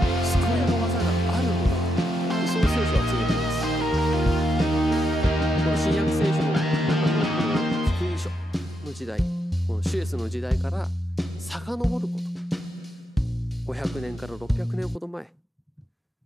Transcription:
0.00 0.32 F1 loud
0.00 0.99 F2 medium
0.00 0.99 C3 medium
0.00 0.99 F3 loud
0.00 2.61 A3 medium
0.00 2.60 C4 medium
0.00 1.08 C4 medium
0.00 0.64 F4 loud
0.00 2.60 F4 medium
0.00 1.08 F4 medium
0.00 1.08 C5 medium
0.00 kick loud
0.00 open hi-hat medium
0.04 0.99 A3 loud
0.04 1.08 A3 medium
0.04 0.99 C4 medium
0.04 0.98 F4 loud
0.35 0.97 F1 medium
0.35 kick medium
0.35 open hi-hat medium
0.67 snare loud
0.67 open hi-hat medium
0.99 1.95 F2 medium
0.99 1.63 F2 medium
0.99 1.95 C3 medium
0.99 1.96 F3 medium
0.99 1.97 A3 medium
0.99 1.97 C4 medium
0.99 1.96 F4 loud
0.99 open hi-hat medium
1.17 snare soft
1.33 open hi-hat medium
1.65 1.96 F2 medium
1.65 kick medium
1.65 open hi-hat medium
1.96 2.61 F2 medium
1.96 2.61 C3 medium
1.96 2.62 F3 medium
1.96 2.62 A3 medium
1.96 2.62 C4 medium
1.96 2.62 F4 medium
1.96 snare loud
1.96 open hi-hat medium
2.30 2.58 A3 medium
2.30 2.58 C4 medium
2.30 2.58 F4 medium
2.30 2.58 A4 medium
2.30 2.47 C5 loud
2.30 open hi-hat medium
2.49 2.64 C5 loud
2.62 2.93 D#2 loud
2.62 3.64 D#3 medium
2.62 3.68 A#3 medium
2.62 5.22 A#3 medium
2.62 3.63 A#3 loud
2.62 3.68 D#4 medium
2.62 5.22 D#4 medium
2.62 3.62 D#4 loud
2.62 3.68 G4 medium
2.62 5.22 G4 medium
2.62 3.61 G4 loud
2.62 3.68 A#4 medium
2.62 5.23 A#4 medium
2.62 3.60 D#5 loud
2.62 kick loud
2.62 crash loud
2.96 3.90 A#1 medium
2.96 kick medium
2.96 open hi-hat medium
3.28 snare loud
3.28 open hi-hat medium
3.60 4.57 D#3 medium
3.60 4.59 A#3 medium
3.60 4.58 D#4 medium
3.60 4.58 G4 medium
3.60 3.79 C5 loud
3.60 open hi-hat medium
3.82 3.96 A#4 loud
3.93 4.24 D#2 medium
3.93 open hi-hat medium
3.99 4.13 A#4 medium
4.13 4.60 F4 loud
4.26 5.21 D#2 loud
4.26 kick medium
4.26 open hi-hat medium
4.59 5.22 D#3 medium
4.59 5.23 A#3 medium
4.59 5.24 D#4 medium
4.59 5.88 D#4 loud
4.59 5.24 G4 medium
4.59 snare loud
4.59 open hi-hat medium
4.91 5.18 A#3 medium
4.91 5.18 D#4 medium
4.91 5.19 G4 medium
4.91 5.19 A#4 medium
4.91 open hi-hat medium
5.23 5.55 D#2 loud
5.23 6.20 D#3 loud
5.23 6.29 A#3 medium
5.23 6.21 A#3 loud
5.23 6.29 D#4 medium
5.23 7.85 D#4 medium
5.23 6.21 D#4 medium
5.23 6.29 G4 medium
5.23 7.84 G4 medium
5.23 6.20 G4 loud
5.23 6.29 A#4 medium
5.23 7.85 A#4 medium
5.23 kick loud
5.23 snare medium
5.41 snare medium
5.56 6.18 D#2 medium
5.56 snare medium
5.74 snare medium
5.91 snare medium
6.07 snare medium
6.21 6.84 D#3 loud
6.21 7.19 D#3 medium
6.21 7.20 A#3 medium
6.21 7.20 D#4 medium
6.21 7.19 G4 medium
6.21 snare medium
6.40 snare medium
6.55 6.88 G5 medium
6.55 6.88 A#5 loud
6.55 snare medium
6.73 snare medium
6.88 7.19 D#3 medium
6.88 7.20 C5 medium
6.88 7.21 F5 loud
6.88 snare medium
7.06 snare medium
7.20 7.85 D#3 medium
7.20 7.85 A#3 medium
7.20 7.86 D#4 medium
7.20 7.86 G4 medium
7.20 7.53 C5 medium
7.20 7.55 D#5 loud
7.20 snare medium
7.39 snare medium
7.54 7.81 A#3 medium
7.54 7.81 D#4 medium
7.54 7.81 G4 medium
7.54 7.81 A#4 medium
7.54 7.88 C5 loud
7.54 snare loud
7.71 snare medium
7.87 9.15 F2 medium
7.87 kick medium
7.87 crash medium
8.19 open hi-hat soft
8.53 snare medium
8.53 open hi-hat medium
8.86 open hi-hat soft
9.18 9.50 F3 medium
9.18 kick medium
9.18 open hi-hat medium
9.52 10.48 F2 medium
9.52 open hi-hat soft
9.85 snare medium
9.85 open hi-hat medium
10.19 open hi-hat soft
10.51 11.80 F2 medium
10.51 kick loud
10.51 open hi-hat medium
10.84 open hi-hat soft
11.18 snare loud
11.18 open hi-hat medium
11.51 open hi-hat soft
11.84 13.13 F3 medium
11.84 kick medium
11.84 open hi-hat medium
12.18 open hi-hat soft
12.35 snare soft
12.51 snare medium
12.51 open hi-hat soft
12.84 open hi-hat soft
13.17 14.46 A#1 medium
13.17 kick medium
13.17 open hi-hat medium
13.51 open hi-hat soft
13.84 snare loud
13.84 open hi-hat medium
14.18 open hi-hat soft
14.49 14.80 A#2 medium
14.49 kick medium
14.49 open hi-hat medium
14.82 14.96 A#1 medium
14.82 open hi-hat soft

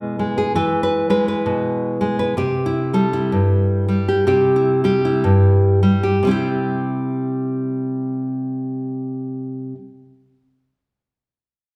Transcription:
0.00 0.55 B2 medium
0.00 0.55 E3 medium
0.00 0.18 G#3 medium
0.00 0.37 B4 medium
0.19 1.09 G#3 medium
0.38 0.55 G#4 medium
0.55 2.37 E3 medium
0.55 0.82 B4 medium
0.83 1.09 B4 medium
1.10 2.00 G#3 medium
1.10 1.27 B4 medium
1.28 2.18 B4 medium
1.46 2.33 B2 medium
2.01 2.33 G#3 medium
2.19 2.33 B4 medium
2.37 3.31 C3 medium
2.37 2.94 G4 medium
2.66 3.12 E4 medium
2.93 3.87 G3 medium
2.93 4.07 A4 medium
3.13 4.55 E4 medium
3.32 4.27 G2 medium
3.88 4.83 G3 medium
4.08 4.26 G4 medium
4.27 5.24 C3 medium
4.27 4.83 G4 medium
4.56 5.04 E4 medium
4.84 5.81 G3 medium
4.84 6.02 G4 medium
5.05 6.18 E4 medium
5.24 6.23 G2 medium
5.83 6.18 G3 medium
6.03 6.30 G4 medium
6.23 9.73 C3 medium
6.23 9.75 G3 medium
6.27 9.77 C4 medium
6.27 9.79 E4 medium
6.31 9.81 G4 medium

